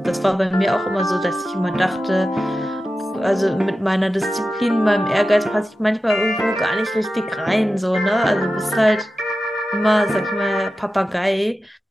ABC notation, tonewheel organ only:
X:1
M:4/4
L:1/8
Q:"Swing" 1/4=129
K:Dm
V:1 name="Tonewheel organ"
z2 [FA]2 [DG]2 [DF]2 | [CE]4 [A,D] [A,C]2 z | z2 [GB]2 [DG]2 [DF]2 | z2 [df] [ce] [Bd] [Ac] [GB]2 |
z2 [Ac] [GB] [FA] [GB] [Ac] [Bd]- | [Bd]6 z2 |]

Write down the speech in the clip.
Das war bei mir auch immer so, dass ich immer dachte, also mit meiner Disziplin, meinem Ehrgeiz passe ich manchmal irgendwo gar nicht richtig rein, so, ne? Also bist halt immer, sag ich mal, Papagei.